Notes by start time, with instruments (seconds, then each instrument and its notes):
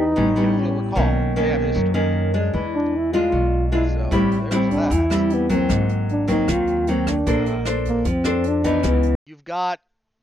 Already playing: upright bass E2, nylon-string guitar E3
0.00 trombone D#4
0.16 upright bass A1, nylon-string guitar A2 G3 B3 C#4
0.36 nylon-string guitar G3 B3 C#4
0.59 trombone C#4
0.95 upright bass B1, nylon-string guitar B2 D#3 A#3 C#4
1.36 nylon-string guitar D#3 A#3 C#4
1.75 nylon-string guitar F#2, upright bass F#2
1.94 nylon-string guitar D#3 A#3 C#4
2.34 nylon-string guitar G#3 D4
2.54 upright bass E2, nylon-string guitar E3
2.75 trombone D4
2.97 trombone E4
3.13 nylon-string guitar G#3 D4 F4, trombone F4
3.32 upright bass B1, nylon-string guitar B2
3.72 nylon-string guitar G#3 D4 F4, trombone E4
4.11 upright bass A1, nylon-string guitar A2 G3 C4 E4, kick, closed hi-hat
4.32 closed hi-hat
4.51 nylon-string guitar G3 C4 E4, trombone C4, cross-stick, closed hi-hat
4.71 trombone D4, kick, closed hi-hat
4.90 upright bass E2, nylon-string guitar E3, trombone E4, kick, closed hi-hat
5.10 nylon-string guitar G3 C4 E4, cross-stick, closed hi-hat
5.30 trombone B3, closed hi-hat
5.49 nylon-string guitar F#3 A#3 C4, trombone C4, kick, closed hi-hat
5.69 upright bass G#1, nylon-string guitar G#2, kick, cross-stick, closed hi-hat
5.89 closed hi-hat
6.09 trombone D4, closed hi-hat
6.27 nylon-string guitar F#3 A#3 C4, trombone D#4, kick, closed hi-hat
6.48 upright bass D#2, nylon-string guitar D#3, trombone F4, kick, cross-stick, closed hi-hat
6.67 closed hi-hat
6.87 nylon-string guitar F#3 A#3 C4, trombone C4, closed hi-hat
7.07 trombone D4, kick, cross-stick, closed hi-hat
7.26 upright bass A#1, nylon-string guitar A#3 D4 A4 C5, kick, closed hi-hat
7.46 closed hi-hat
7.65 nylon-string guitar D4 A4 C5, cross-stick, closed hi-hat
7.85 trombone A#3, kick, closed hi-hat
8.05 upright bass F2, nylon-string guitar F3, kick, closed hi-hat
8.09 trombone C4
8.24 nylon-string guitar D4 A4 C5, cross-stick, closed hi-hat
8.44 closed hi-hat
8.48 trombone D4
8.64 nylon-string guitar E3 B3 D#4, kick, closed hi-hat
8.83 upright bass C#2, nylon-string guitar C#3, trombone B3, kick, cross-stick, closed hi-hat
9.03 closed hi-hat